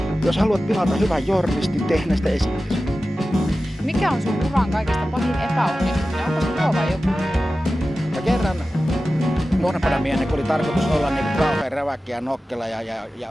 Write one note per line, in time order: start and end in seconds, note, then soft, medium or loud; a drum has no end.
0.00 0.44 G#1 loud
0.00 0.12 D#3 medium
0.00 0.12 G#3 medium
0.00 0.12 C#4 medium
0.00 0.12 F#4 medium
0.09 0.34 D#3 medium
0.09 0.34 G#3 medium
0.09 0.34 C#4 medium
0.09 0.35 F4 medium
0.22 muted clean electric guitar stroke soft
0.22 snare medium
0.22 ride bell medium
0.22 high conga loud
0.38 0.65 C#3 medium
0.38 muted clean electric guitar stroke soft
0.38 kick medium
0.38 ride bell soft
0.38 low conga medium
0.54 0.67 G#2 loud
0.54 0.80 D#3 loud
0.54 0.80 G#3 medium
0.54 0.81 C#4 medium
0.54 0.81 F4 loud
0.54 muted clean electric guitar stroke medium
0.54 ride bell medium
0.54 high conga soft
0.70 0.95 C#3 medium
0.70 0.85 G#3 medium
0.70 0.86 C#4 medium
0.70 0.85 F#4 medium
0.70 snare medium
0.84 0.98 D#2 medium
0.84 1.01 D#3 loud
0.84 1.01 G#3 loud
0.84 1.00 F#4 loud
0.84 open hi-hat medium
0.84 high conga medium
0.84 low conga medium
1.01 1.27 G#1 medium
1.01 1.26 D#3 medium
1.01 1.36 D#3 medium
1.01 1.36 G#3 medium
1.01 1.36 C#4 medium
1.01 1.36 F4 medium
1.01 muted clean electric guitar stroke soft
1.01 kick medium
1.01 snare medium
1.01 ride bell medium
1.15 ride bell soft
1.15 high conga soft
1.32 1.45 G#2 loud
1.32 1.57 D#3 medium
1.32 muted clean electric guitar stroke medium
1.47 1.63 D#3 medium
1.47 1.63 G#3 medium
1.47 1.63 F#4 medium
1.47 muted clean electric guitar stroke medium
1.47 kick medium
1.47 snare medium
1.47 ride bell medium
1.47 high conga medium
1.62 1.88 G#2 medium
1.62 2.32 D#3 loud
1.62 1.87 F#3 medium
1.62 2.32 G#3 medium
1.62 2.32 C#4 medium
1.62 2.32 F4 loud
1.62 muted clean electric guitar stroke medium
1.62 ride bell medium
1.78 1.98 D#3 medium
1.78 1.98 G#3 medium
1.78 1.98 F#4 medium
1.78 ride bell medium
1.78 high conga medium
1.93 2.18 D#3 medium
1.93 kick medium
1.93 snare medium
2.09 2.35 C#2 medium
2.09 muted clean electric guitar stroke soft
2.09 kick medium
2.09 snare soft
2.09 ride bell medium
2.09 low conga medium
2.24 2.37 F#3 medium
2.24 muted clean electric guitar stroke medium
2.24 snare soft
2.24 ride bell medium
2.39 2.91 G#1 loud
2.39 2.59 D#3 medium
2.39 2.59 G#3 medium
2.39 2.59 C#4 medium
2.39 2.59 F#4 loud
2.39 kick loud
2.39 ride bell medium
2.39 high conga soft
2.55 2.80 D#3 medium
2.55 snare soft
2.70 muted clean electric guitar stroke soft
2.70 snare medium
2.70 ride bell medium
2.70 high conga loud
2.87 3.11 C#3 medium
2.87 3.47 D#3 medium
2.87 3.47 G#3 medium
2.87 3.47 C#4 medium
2.87 3.47 F4 loud
2.87 muted clean electric guitar stroke medium
2.87 kick medium
2.87 snare soft
2.87 ride bell medium
3.02 3.15 G#2 loud
3.02 muted clean electric guitar stroke soft
3.02 ride bell medium
3.02 high conga soft
3.17 3.43 C#3 medium
3.17 3.32 G#3 medium
3.17 3.32 C#4 medium
3.17 3.33 F#4 medium
3.17 snare medium
3.32 3.46 D#2 medium
3.32 3.49 D#3 medium
3.32 3.48 G#3 medium
3.32 3.48 C#4 medium
3.32 3.47 F#4 loud
3.32 open hi-hat medium
3.32 high conga medium
3.32 low conga medium
3.48 3.74 G#1 medium
3.48 3.73 D#3 medium
3.48 muted clean electric guitar stroke medium
3.48 kick medium
3.48 snare medium
3.48 ride bell medium
3.63 ride bell medium
3.63 high conga soft
3.79 3.92 G#2 medium
3.79 4.04 D#3 medium
3.79 muted clean electric guitar stroke medium
3.94 4.03 D#3 loud
3.94 4.10 D#3 medium
3.94 4.04 G#3 medium
3.94 4.03 C#4 medium
3.94 4.09 C#4 medium
3.94 4.04 F4 loud
3.94 4.09 F#4 medium
3.94 muted clean electric guitar stroke medium
3.94 muted fingered electric bass stroke soft
3.94 kick medium
3.94 snare medium
3.94 ride bell medium
3.94 high conga medium
4.10 4.36 G#2 medium
4.10 4.36 D#3 medium
4.10 4.35 F#3 medium
4.10 4.36 G#3 medium
4.10 4.36 C#4 medium
4.10 4.36 F4 loud
4.10 muted clean electric guitar stroke medium
4.10 snare soft
4.10 ride bell medium
4.25 4.44 D#3 medium
4.25 4.44 G#3 medium
4.25 4.45 C#4 medium
4.25 4.45 F#4 medium
4.25 snare soft
4.25 ride bell medium
4.25 high conga medium
4.40 4.65 D#3 medium
4.40 kick medium
4.40 snare medium
4.55 4.82 C#2 medium
4.55 4.83 D#3 medium
4.55 4.83 G#3 medium
4.55 4.83 C#4 medium
4.55 4.83 F4 loud
4.55 muted clean electric guitar stroke soft
4.55 kick medium
4.55 snare soft
4.55 ride bell medium
4.55 low conga medium
4.72 4.85 D#3 medium
4.72 muted clean electric guitar stroke medium
4.72 ride bell medium
4.86 5.39 D#2 loud
4.86 5.00 D#3 medium
4.86 5.06 A#3 medium
4.86 5.02 D#4 medium
4.86 5.07 F#4 medium
4.86 5.03 D#5 medium
4.86 muted clean electric guitar stroke medium
4.86 kick loud
4.86 ride bell medium
5.02 5.28 D#3 medium
5.02 5.29 D#3 medium
5.02 5.29 G#3 medium
5.02 5.29 C#4 medium
5.02 5.29 F4 medium
5.17 6.07 C#3 medium
5.17 6.08 C#4 medium
5.17 muted clean electric guitar stroke soft
5.17 snare medium
5.17 ride bell soft
5.17 high conga loud
5.21 6.08 C#5 medium
5.34 5.59 C#3 medium
5.34 muted clean electric guitar stroke soft
5.34 kick medium
5.34 ride bell soft
5.47 5.74 D#3 medium
5.47 5.62 D#3 medium
5.47 5.74 G#3 medium
5.47 5.75 C#4 medium
5.47 5.75 F4 medium
5.47 muted clean electric guitar stroke soft
5.47 ride bell medium
5.47 high conga soft
5.65 5.79 C#4 soft
5.65 5.79 F#4 medium
5.65 snare medium
5.80 5.93 A#1 medium
5.80 5.96 A#3 medium
5.80 5.94 C#4 medium
5.80 5.94 F#4 medium
5.80 open hi-hat medium
5.80 high conga medium
5.80 low conga medium
5.95 6.21 D#2 medium
5.95 6.30 D#3 medium
5.95 6.20 F#3 medium
5.95 6.30 G#3 medium
5.95 6.30 C#4 medium
5.95 6.30 F#4 medium
5.95 kick medium
5.95 snare medium
5.95 ride bell medium
6.10 6.26 D#3 medium
6.10 6.27 D#4 medium
6.10 6.27 D#5 medium
6.10 ride bell soft
6.10 high conga soft
6.26 6.39 D#3 loud
6.26 6.55 D#3 medium
6.26 6.52 D#3 medium
6.26 6.57 D#4 medium
6.26 6.56 D#5 medium
6.26 muted clean electric guitar stroke medium
6.26 high conga medium
6.41 6.58 A#3 medium
6.41 6.57 C#4 medium
6.41 6.56 F#4 medium
6.41 muted fingered electric bass stroke soft
6.41 kick medium
6.41 snare medium
6.41 ride bell medium
6.41 high conga loud
6.57 7.26 D#3 medium
6.57 6.83 D#3 loud
6.57 6.82 F#3 medium
6.57 6.65 F#3 medium
6.57 7.27 G#3 medium
6.57 7.27 C#4 medium
6.57 7.27 F4 medium
6.57 6.65 F#4 loud
6.57 6.66 F#5 medium
6.57 muted clean electric guitar stroke medium
6.57 snare soft
6.57 ride bell medium
6.72 6.87 D#3 medium
6.72 6.91 A#3 medium
6.72 6.92 C#4 medium
6.72 6.88 D#4 medium
6.72 6.87 D#5 medium
6.72 muted clean electric guitar stroke medium
6.72 snare soft
6.72 ride bell medium
6.72 high conga medium
6.88 7.13 D#3 medium
6.88 kick medium
6.88 snare medium
7.03 7.29 F#2 medium
7.03 7.63 D#3 medium
7.03 7.62 D#5 medium
7.03 muted clean electric guitar stroke soft
7.03 kick medium
7.03 ride bell medium
7.03 low conga medium
7.07 7.64 D#4 loud
7.19 7.32 D#3 medium
7.19 muted clean electric guitar stroke soft
7.19 snare soft
7.19 ride bell medium
7.34 7.85 D#2 loud
7.34 7.53 A#3 medium
7.34 7.53 C#4 medium
7.34 7.54 F#4 medium
7.34 kick loud
7.34 ride bell medium
7.34 high conga soft
7.50 7.75 D#3 medium
7.65 muted clean electric guitar stroke soft
7.65 snare medium
7.65 ride bell medium
7.65 high conga loud
7.81 8.06 C#3 medium
7.81 8.42 D#3 loud
7.81 8.42 G#3 medium
7.81 8.42 C#4 loud
7.81 8.42 F4 loud
7.81 muted clean electric guitar stroke medium
7.81 kick medium
7.81 snare soft
7.81 ride bell soft
7.96 8.10 D#3 loud
7.96 muted clean electric guitar stroke soft
7.96 snare soft
7.96 ride bell medium
7.96 high conga soft
8.12 8.37 C#3 medium
8.12 8.27 C#4 medium
8.12 8.28 F#4 medium
8.12 snare medium
8.27 8.40 A#1 medium
8.27 8.43 A#3 medium
8.27 8.44 C#4 loud
8.27 8.43 F#4 loud
8.27 snare soft
8.27 open hi-hat medium
8.27 high conga medium
8.27 low conga medium
8.42 8.68 D#2 medium
8.42 8.68 D#3 medium
8.42 muted clean electric guitar stroke medium
8.42 kick medium
8.42 snare medium
8.42 ride bell medium
8.58 ride bell soft
8.58 high conga soft
8.74 8.87 D#3 loud
8.74 8.99 D#3 medium
8.74 muted clean electric guitar stroke soft
8.74 high conga medium
8.88 8.98 D#3 medium
8.88 8.98 G#3 medium
8.88 9.06 A#3 medium
8.88 8.98 C#4 medium
8.88 9.05 C#4 medium
8.88 8.98 F4 loud
8.88 9.05 F#4 medium
8.88 kick medium
8.88 snare medium
8.88 ride bell medium
8.88 high conga medium
9.05 9.31 D#3 loud
9.05 9.31 D#3 medium
9.05 9.30 F#3 medium
9.05 9.31 G#3 medium
9.05 9.31 C#4 medium
9.05 9.31 F4 medium
9.05 muted clean electric guitar stroke medium
9.05 ride bell medium
9.20 9.40 A#3 medium
9.20 9.40 C#4 medium
9.20 9.40 F#4 medium
9.20 snare soft
9.20 ride bell medium
9.20 high conga medium
9.36 9.62 D#3 medium
9.36 kick medium
9.36 snare medium
9.51 9.77 F#2 loud
9.51 9.78 D#3 medium
9.51 9.78 G#3 medium
9.51 9.78 C#4 medium
9.51 9.78 F4 loud
9.51 muted clean electric guitar stroke soft
9.51 kick medium
9.51 ride bell medium
9.51 low conga medium
9.67 9.79 D#3 medium
9.67 muted clean electric guitar stroke soft
9.67 ride bell medium
9.82 10.33 G#1 loud
9.82 9.96 C#3 loud
9.82 10.01 D#3 medium
9.82 10.01 G#3 medium
9.82 10.01 C#4 medium
9.82 9.99 C#4 medium
9.82 10.02 F#4 loud
9.82 9.97 C#5 medium
9.82 kick loud
9.82 ride bell medium
9.82 high conga soft
9.98 10.23 D#3 medium
9.98 10.24 D#3 medium
9.98 10.24 G#3 medium
9.98 10.24 C#4 medium
9.98 10.24 F4 medium
10.12 11.07 A#2 medium
10.12 11.09 A#4 medium
10.12 muted clean electric guitar stroke soft
10.12 snare medium
10.12 ride bell medium
10.12 high conga loud
10.16 11.11 A#3 loud
10.28 10.53 C#3 medium
10.28 muted clean electric guitar stroke soft
10.28 kick medium
10.28 ride bell soft
10.43 10.56 G#2 loud
10.43 10.70 D#3 medium
10.43 10.70 G#3 medium
10.43 10.70 C#4 medium
10.43 10.70 F4 medium
10.43 muted clean electric guitar stroke soft
10.43 ride bell medium
10.43 high conga soft
10.60 10.85 C#3 medium
10.60 10.74 G#3 medium
10.60 10.75 C#4 medium
10.60 10.75 F#4 medium
10.60 snare medium
10.74 10.87 D#2 medium
10.74 10.91 D#3 medium
10.74 10.91 G#3 loud
10.74 10.90 C#4 medium
10.74 10.90 F#4 loud
10.74 open hi-hat medium
10.74 high conga medium
10.74 low conga medium
10.90 11.16 G#1 medium
10.90 11.25 D#3 medium
10.90 11.16 D#3 medium
10.90 11.25 G#3 medium
10.90 11.25 C#4 medium
10.90 11.25 F4 medium
10.90 muted clean electric guitar stroke soft
10.90 kick medium
10.90 snare medium
10.90 ride bell medium
11.06 11.37 C#3 medium
11.06 11.39 C#4 loud
11.06 11.38 C#5 medium
11.06 ride bell soft
11.06 high conga soft
11.20 11.34 G#2 loud
11.20 11.47 D#3 medium
11.20 muted clean electric guitar stroke medium
11.20 high conga medium
11.35 11.53 D#3 medium
11.35 11.61 D#3 loud
11.35 11.52 G#3 medium
11.35 11.52 C#4 medium
11.35 11.51 F#4 medium
11.35 muted fingered electric bass stroke soft
11.35 kick medium
11.35 ride bell medium
11.35 high conga medium
11.40 11.61 D#4 loud
11.40 11.61 D#5 medium
11.40 snare medium
11.52 11.61 G#2 loud
11.52 11.61 D#3 medium
11.52 11.61 F#3 medium
11.52 11.61 G#3 medium
11.52 11.61 C#4 medium
11.52 11.61 F4 medium
11.52 muted clean electric guitar stroke soft
11.52 ride bell medium
11.56 snare soft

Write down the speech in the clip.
Jos haluat pilata hyvän journalistin, tee näistä esimies. Mikä on sun uran kaikista pahin epäonnistuminen? Onko se tuo vai joku muu? No kerran nuorempana miehenä, kun oli tarkoitus olla niin kuin kauhean räväkki ja nokkela ja, ja, ja,